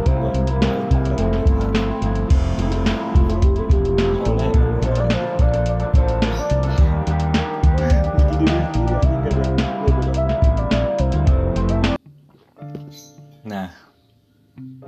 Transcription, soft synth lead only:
0.06 C5
0.49 A#4
1.19 A4
3.15 F4
3.43 G4
3.58 A4
3.72 G4
4.00 G4
4.27 A4
4.70 A#4
4.84 C5
4.99 D5
5.13 C5
5.41 D5
5.69 D5
5.96 C5
6.24 A#4
6.39 D5
7.35 A#4
7.73 C5
7.92 D5
8.29 F5
8.48 D#5
8.76 D5
9.04 E5
9.33 C5
10.16 E5
10.58 D5
11.00 C5
11.56 C5
11.70 E5
11.83 D5

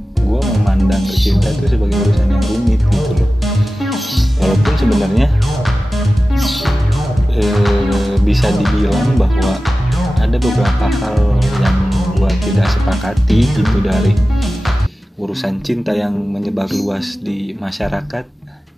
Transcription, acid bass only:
0.17 A#2
0.42 G#3
0.55 G#2
0.80 C#4
0.92 F3
1.30 G#2
1.42 D#3
1.55 A#2
1.67 A#2
1.92 G#3
2.05 G#2
2.30 C#4
2.42 F3
2.80 G#2
2.92 D#3
3.05 A#2
3.17 A#2
3.42 G#3
3.55 G#2
3.80 C#4
3.92 F3
4.17 A#2
4.42 G#3
4.55 G#2
4.80 C#4
4.92 F3
5.30 G#2
5.42 D#3
5.55 A#2
5.67 A#2
5.92 G#3
6.05 G#2
6.30 C#4
6.42 F3
6.80 G#2
6.92 D#3
7.05 A#2
7.17 A#2
7.42 G#3
7.55 G#2
7.80 C#4
7.92 F3
8.30 B2
8.42 F#3
8.55 C#3
8.67 C#3
8.92 B3
9.05 B2
9.30 E4
9.42 G#3
9.80 B2
9.92 F#3
10.05 C#3
10.17 C#3
10.42 B3
10.55 B2
10.80 E4
10.92 G#3
11.30 B2
11.42 C#3
11.55 B2
11.67 C#2
11.92 F#3
12.05 E3
12.17 A#2
12.42 G#3
12.55 G#2
12.80 C#4
12.92 F3
13.30 G#2
13.42 D#3
13.55 A#2
13.67 A#2
13.92 G#3
14.05 G#2
14.30 C#4
14.42 F3
14.80 G#2

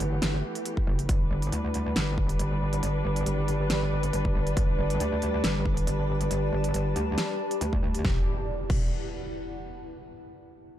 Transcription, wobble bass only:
0.00 G1
0.22 G1
0.87 F#1
1.09 G1
1.31 G1
1.52 D2
1.96 G1
2.39 G1
2.83 G1
3.05 G1
3.26 G1
4.13 G1
4.35 G1
4.57 G1
4.79 G1
5.00 D2
5.44 G1
5.87 G1
6.31 G1
6.52 G1
6.74 G1
6.96 D2
7.61 D2
7.83 D2
8.05 E1
8.70 E1

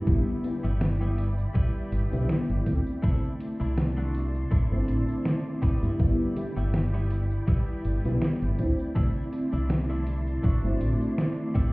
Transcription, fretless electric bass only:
0.07 G1
0.64 G1
1.92 G1
2.12 B1
2.50 G1
2.66 D2
3.04 C2
3.61 C2
4.52 muted fretless electric bass stroke
4.72 G1
4.89 A1
5.83 G2
6.00 G1
6.57 G1
7.85 G1
8.05 B1
8.42 G1
8.59 D2
8.96 C2
9.53 C2
10.44 muted fretless electric bass stroke
10.64 G1
10.81 A1

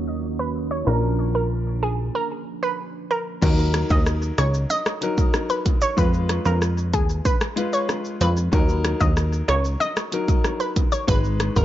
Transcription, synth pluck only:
0.39 B4
0.71 C#5
0.87 A#4
1.35 A#4
1.83 G#4
2.15 A#4
2.63 B4
3.11 A#4
3.91 D#5
4.38 C#5
4.70 D#5
5.50 B4
5.82 C#5
5.98 B4
6.46 A#4
6.94 G#4
7.25 B4
7.73 C#5
8.21 B4
9.01 D#5
9.48 C#5
9.80 D#5
10.60 B4
10.92 C#5
11.08 B4
11.56 A#4

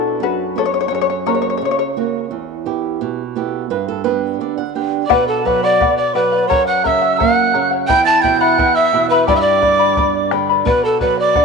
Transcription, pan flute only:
5.06 D5
5.12 B4
5.28 A4
5.45 B4
5.63 D5
5.97 D5
6.15 B4
6.48 C#5
6.67 F#5
6.85 E5
7.20 F#5
7.87 G5
8.06 A5
8.22 G5
8.40 F#5
8.75 E5
9.09 B4
9.28 D5
9.36 E5
9.41 D5
10.66 B4
10.85 A4
11.01 B4
11.19 D5

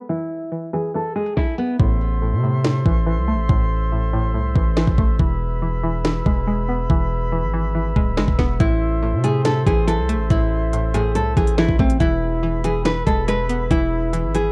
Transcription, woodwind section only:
1.79 A4 C5 E5 C6
5.20 G#4 B4 B5
8.60 A4 C5 C6
12.01 G#4 B4 E5 B5

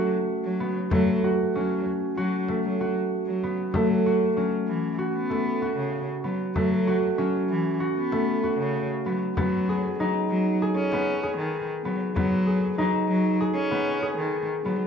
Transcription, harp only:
Already playing: A3 B3 C#4 F#4
0.60 B3
0.92 A3
1.24 F#4
1.55 C#4
2.17 F#4
2.49 A3
2.81 F#4
3.43 B3
3.75 A3
4.06 F#4
4.37 C#4
4.99 F#4
5.30 A3
5.62 F#4
6.24 B3
6.56 A3
6.87 F#4
7.18 C#4
7.80 F#4
8.12 A3
8.43 F#4
9.06 B3
9.37 B3
9.69 G#4
10.00 D#4
10.62 G#4
10.93 B3
11.23 G#4
11.85 B3
12.16 B3
12.47 G#4
12.78 D#4
13.40 G#4
13.71 B3
14.03 G#4
14.65 B3

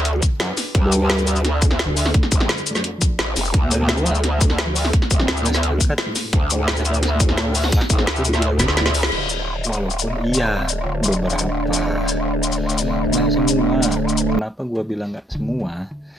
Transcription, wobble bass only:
Already playing: D2
0.75 D2
2.32 A1
3.19 A1
3.36 F1
3.54 D2
5.11 A1
5.28 D2
6.33 D2
7.90 A1
8.07 D2
8.60 D2
9.12 D1

